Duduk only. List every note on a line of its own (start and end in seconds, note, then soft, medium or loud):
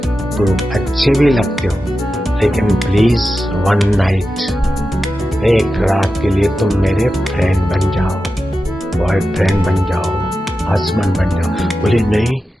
0.04 0.40 D4 medium
0.39 0.48 G#4 medium
0.47 0.88 F#4 loud
0.86 1.16 E4 medium
1.15 1.70 D4 medium
1.98 2.24 C#4 loud
2.25 2.55 D4 loud
2.53 3.09 B3 medium
3.09 3.39 C#4 medium
3.37 3.93 D4 medium
4.22 4.47 B3 medium
4.50 5.06 C#4 medium
5.05 5.32 E4 medium
5.32 6.44 E4 medium
6.43 6.72 D4 medium
6.70 7.28 E4 loud
7.26 7.56 G#4 loud
7.54 8.38 A4 loud
8.66 8.95 E4 medium
8.94 9.51 F#4 loud
9.49 9.76 A4 loud
9.77 10.89 A4 loud
10.88 11.15 C#4 medium
11.15 11.45 D4 loud
11.43 12.00 C#4 medium
11.98 12.31 B3 medium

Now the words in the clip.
तो अच्छे भी लगते हो, लेकिन प्लीज़ वन नाइट एक रात के लिए तुम मेरे फ्रेंड बन जाओ बॉयफ्रेंड बन जाओ हस्बैंड बन जाओ। बोले, नहीं,